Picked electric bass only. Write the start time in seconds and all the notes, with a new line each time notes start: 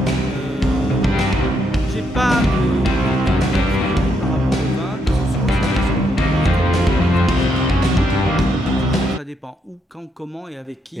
Already playing: C2
0.62 C2
0.90 C2
1.04 G2
1.32 C2
1.45 C2
1.59 muted picked electric bass stroke
1.74 muted picked electric bass stroke
2.15 C2
2.29 C2
2.44 D#2
2.57 C2
2.71 C2
2.85 C2
3.27 F#2
3.40 C2
3.55 G2
3.81 D#2
3.96 C2
4.09 muted picked electric bass stroke
4.22 C2
4.36 C2
5.07 C2
5.33 C2
5.48 G2
5.76 C2
5.88 C2
6.03 muted picked electric bass stroke
6.18 D#2
6.45 F2
6.86 C2
6.99 F2
7.28 C2
7.69 F#2
7.83 C2
7.97 G2
8.24 D#2
8.39 C2
8.52 muted picked electric bass stroke
8.65 C2
8.79 C2